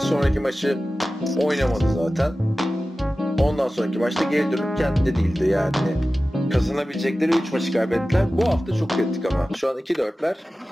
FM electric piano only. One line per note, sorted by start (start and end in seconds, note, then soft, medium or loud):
0.02 0.37 F#3 medium
0.02 0.37 G#3 medium
0.02 0.38 B3 medium
0.02 0.38 D#4 medium
0.62 1.16 F#3 medium
0.62 1.17 G#3 medium
0.62 1.17 B3 medium
0.62 1.17 D#4 medium
1.21 1.75 F#3 medium
1.21 1.76 B3 medium
1.21 1.76 C4 medium
1.21 1.76 E4 medium
1.80 2.55 F#3 medium
1.80 2.55 B3 medium
1.80 2.55 C4 medium
1.80 2.55 E4 medium
2.58 2.80 F#3 medium
2.58 2.81 B3 medium
2.58 2.81 C4 medium
2.58 2.81 E4 medium
3.18 3.52 F#3 medium
3.18 3.53 G#3 medium
3.18 3.53 B3 medium
3.18 3.53 D#4 medium
3.77 4.32 F#3 medium
3.77 4.32 G#3 medium
3.77 4.32 B3 medium
3.77 4.33 D#4 medium
4.36 4.91 F#3 medium
4.36 4.91 G#3 medium
4.36 4.91 B3 medium
4.36 4.92 D#4 medium
4.95 5.70 E3 medium
4.95 5.70 F#3 medium
4.95 5.70 B3 medium
4.95 5.71 D#4 medium
5.74 5.96 E3 medium
5.74 5.96 F#3 medium
5.74 5.97 B3 medium
5.74 5.97 D#4 medium
6.33 6.68 F#3 medium
6.33 6.68 G#3 medium
6.33 6.69 B3 medium
6.33 6.69 D#4 medium
6.93 7.48 F#3 medium
6.93 7.48 G#3 medium
6.93 7.48 B3 medium
6.93 7.49 D#4 medium
7.52 8.07 F#3 medium
7.52 8.07 B3 medium
7.52 8.07 C4 medium
7.52 8.08 E4 medium
8.11 8.86 F#3 medium
8.11 8.86 B3 medium
8.11 8.86 C4 medium
8.11 8.87 E4 medium
8.90 9.12 F#3 medium
8.90 9.12 B3 medium
8.90 9.12 C4 medium
8.90 9.13 E4 medium
9.49 9.54 F#3 medium
9.49 9.54 G#3 medium
9.49 9.54 B3 medium